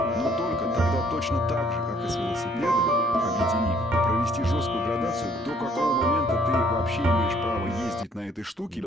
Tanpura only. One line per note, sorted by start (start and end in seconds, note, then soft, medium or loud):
0.00 1.28 A#2 soft
0.00 1.91 F3 medium
0.00 0.04 A#3 medium
0.04 0.65 A#3 medium
0.65 2.54 A#3 soft
1.29 3.76 A#2 medium
1.92 4.37 F3 medium
2.54 3.14 A#3 soft
3.14 5.00 A#3 medium
3.76 6.21 A#2 medium
4.37 6.83 F3 medium
5.00 5.60 A#3 medium
5.60 7.66 A#3 medium
6.22 8.03 A#2 medium
6.84 7.06 F3 soft
7.06 8.03 F3 medium
7.66 8.03 A#3 medium